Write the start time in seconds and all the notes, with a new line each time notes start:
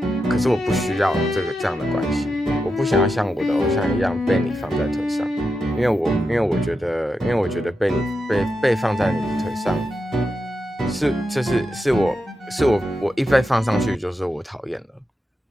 0.01 C#2 C#3 F#3 A3 C#4 F#4
0.23 B1 B2 F#3 B3 D4 F#4
0.47 F#4
0.68 F#1 B2 F#3 B3 D4 F#4
0.92 G4
1.13 E2 B2 E3 G3 B3 E4 G4
1.60 F#4
1.80 B1 B2 E3 G3 B3 E4 G4
2.02 D2 D3 A3 D4 F#4
2.25 D4
2.46 A1 D3 A3 D4 F#4
2.70 E4
2.91 G1 D3 G3 A#3 D4 G4
3.39 D4
3.59 D2 D3 G3 A#3 C#4 D4 G4
3.81 A1 E3 G3 A3 B3 C#4 E4 G4
4.26 E1 E3 G3 A3 C#4 E4 G4
4.50 C2 C#4
4.70 D2 D3 A3 D4 F#4
5.37 A1 D3 A3 D4 F#4
5.61 D2 D3 A3 D4 F#4
6.05 A1 D3 A3 D4 F#4
6.51 B1 B2 F#3 B3 D4 F#4
7.20 F#1 B2 F#3 B3 D4 F#4
7.43 E2 B2 E3 G3 B3 F#4
7.88 B1 B2 E3 G3 B3 F#4 B5
8.33 A1 E3 A3 C#4 E4 A5
9.00 E1 E3 A3 C#4 E4
9.22 A1 E3 A3 D4 F#4
9.66 A1 E3 A3 D4 F#4
9.90 F#3 F#5
10.12 B1 B2 F#3 B3 D4 F#4
10.79 F#1 B2 F#3 B3 D4 F#4 B5
11.02 C#2 C#3 F3 G#3 C#4 F4 G#5
11.46 G#1 C#3 F3 G#3 C#4 F4
11.71 G3 G5
11.91 F#1 C#3 F#3 A#3 C#4 F#4 F#5
12.04 A#3 A#5
12.27 G3 G5
12.37 F#3 F#5
12.58 C#2 C#3 F#3 A#3 C#4 F#4
12.81 F#1 C#3 F#3 A#3 C#4 F#4
13.26 C#2 C#3 F#3 A#3 C#4 F#4
13.31 C#6
13.50 A1 B3 B5
13.71 B1 B2 F#3 B3 D4 F#4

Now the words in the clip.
可是我不需要这个这样的关系，我不想要像我的偶像一样被你放在腿上，因为我，嗯、因为我觉得，因为我觉得被你被被放在你的腿上，是就是是我是我我一被放上去就是我讨厌了，